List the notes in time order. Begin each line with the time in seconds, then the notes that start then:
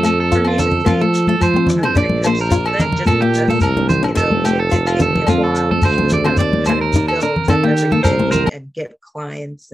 Already playing: F2
0.03 A3 A4, low agogo, shekere
0.20 A4
0.32 F4, shekere
0.45 F4, low agogo
0.58 D4 A4, low conga, shekere
0.72 low conga
0.85 F3 C4 F4, high conga, low agogo, shekere
1.01 A3 A4
1.14 shekere
1.27 A3 A4, high conga
1.40 F3 C5, low agogo, shekere
1.54 C4, high conga
1.67 muted clean electric guitar stroke, low conga, shekere
1.83 C4 C5, low agogo
1.95 A#1 D4 D5, shekere
2.09 high conga
2.23 A#3 C5, low agogo, shekere
2.41 A#4
2.51 F4, shekere
2.66 A4, low agogo
2.79 D4 A#4, low conga, shekere
2.92 low conga
3.06 A#2 C4 A4, high conga, low agogo, shekere
3.21 A#3 G4
3.34 shekere
3.48 A#3 A4, high conga
3.61 C2 A#4, low agogo, shekere
3.77 D4, high conga
3.89 C5, low conga, shekere
4.03 D4, muted clean electric guitar stroke, low agogo
4.15 F1 A4, muted nylon-string guitar stroke, shekere
4.32 high conga
4.45 A3 G4, low agogo, shekere
4.59 A4
4.71 F4, shekere
4.87 F4, low agogo
4.99 D4 A4, low conga, shekere
5.16 low conga
5.27 F2 C4 F4, high conga, low agogo, shekere
5.44 A4
5.55 shekere
5.71 A4, high conga
5.82 D2 C5, low agogo, shekere
5.98 C4, high conga
6.09 D5, low conga, shekere
6.24 C4 C5, low agogo
6.37 D#2 C4 D5, shekere
6.53 high conga
6.65 A#3 C5, high conga, low agogo, shekere
6.81 A#4
6.93 D#4, shekere
7.08 A4, low agogo
7.21 D4 A#4, shekere
7.36 low conga
7.48 D#3 C4 A4, low agogo, shekere
7.64 A#3 G4
7.77 shekere
7.92 A#3 A4, high conga
8.03 C2 A#4 C5, high conga, low agogo, shekere
8.19 C4, high conga
8.31 A#4 C5, low conga, shekere
8.46 A#4